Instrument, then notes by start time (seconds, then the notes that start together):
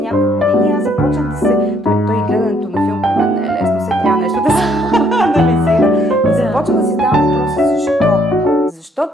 upright piano
0.10 G2 C5
0.41 D5
0.53 G3 A3 B3 F#4
0.85 B4
0.98 D2
1.42 G3 A3 B3 F#4 D5
1.86 G#2
2.29 G#3 B3 F#4
2.74 G2 A5
3.04 G5
3.16 A3 B3 E4 F4 G4 F#5
3.48 F5
3.61 F#2 E5
3.91 G5
4.04 A3 E4 F#4 B5
4.34 G#5
4.48 C#2 A5
4.91 A3 E4 F#4
5.23 G5
5.36 E2 E3 F#5
5.67 E5
5.79 G3 A3 D4 E4 F#4 D5
6.11 C5
6.24 A1 C#5
6.67 G3 A3 B3 C#4 F#4
6.99 G#5
7.12 D2 F#3 A5
7.56 C#4 D4 F#4 E5
7.87 C#5
8.00 A1 D5
8.31 F#4
8.44 C#4 D4 F#4 A4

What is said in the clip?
няколко години и аз започнах да се... Той, той гледането на филм при мен не е лесно, все трябва нещо да се анализира. И да. започнах да си задавам въпроса защо. Защо